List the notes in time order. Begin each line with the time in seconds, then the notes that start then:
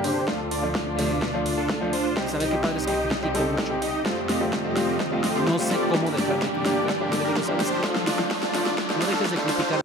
Already playing: G2 D3 A#3 G4, riser
0.04 D4 G4 C5, open hi-hat
0.27 D2 F3 A3 D4 F4 A4, kick, snare
0.51 D4 F4 D5, open hi-hat
0.62 F3 A3 D4 F4
0.75 kick, snare
0.87 D4 F4 D5
0.98 F3 A3 D4 F4, open hi-hat
1.22 D4 F4 D5, kick, snare
1.33 F3 A3 D4 F4
1.46 open hi-hat
1.58 D4 F4 A4
1.69 kick, snare
1.81 F3 A3 D4 F4
1.93 D4 F4 C5, open hi-hat
2.16 C2 C3 G3 C4 D#4 G4 C5, kick, snare
2.29 open hi-hat
2.40 D#4 G4 D#5, open hi-hat
2.51 G3 C4 D#4 G4
2.64 kick, snare
2.76 D#4 G4 D#5
2.87 G3 C4 D#4 G4, open hi-hat
3.11 D#4 G4 D#5, kick, snare
3.22 G3 C4 D#4 G4
3.34 G3 C4 D#4 A4, open hi-hat
3.58 D#4 G4 D5, kick, snare
3.70 G3 C4 D#4 G4
3.82 D#4 G4 D#5, open hi-hat
4.05 F2 G3 A3 C4 F4 G4 C5, kick, snare
4.29 A3 C4 F4 G4 D#5, snare, open hi-hat
4.40 G3 A3 C4 F4
4.53 kick, snare
4.65 A3 C4 F4 G4 D#5
4.76 G3 A3 C4 F4, snare, open hi-hat
5.00 A3 C4 F4 G4 D#5, kick, snare
5.11 G3 A3 C4 F4
5.24 snare, open hi-hat
5.35 A3 C4 F4 G4 C5
5.47 kick, snare
5.59 G3 A3 C4 F4
5.71 A3 C4 F4 G4 D5, snare, open hi-hat
5.94 G2 D3 G3 A#3 D4 G4 A#4, kick, snare
6.06 open hi-hat
6.18 D4 G4 D5, snare, open hi-hat
6.29 G3 A#3 D4 G4
6.42 kick, snare
6.54 D4 G4 D5
6.65 G3 A#3 D4 G4, snare, open hi-hat
6.89 D4 G4 D5, kick, snare
7.00 G3 A#3 D4 G4
7.13 snare, open hi-hat
7.25 D4 G4 A#4
7.36 kick, snare
7.48 G3 A#3 D4 G4
7.60 D4 G4 C5, snare, open hi-hat
7.83 D2 F3 A3 D4 F4 A4, kick, snare
7.95 snare
8.07 D4 F4 D5, snare, open hi-hat
8.19 F3 A3 D4 F4, snare
8.31 kick, snare
8.43 D4 F4 D5, snare
8.54 F3 A3 D4 F4, snare, open hi-hat
8.66 snare
8.78 D4 F4 D5, kick, snare
8.89 F3 A3 D4 F4, snare
9.02 snare, open hi-hat
9.14 D4 F4 A4, snare
9.25 kick, snare
9.37 F3 A3 D4 F4, snare
9.49 D4 F4 C5, snare, open hi-hat
9.61 snare
9.73 D#4 G4 C5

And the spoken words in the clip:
Padre, eh, ¿sabe qué, Padre? Es que critico mucho. No sé cómo dejar de criticar. Yo le digo, ¿sabes qué? No critiques. No dejes de criticar,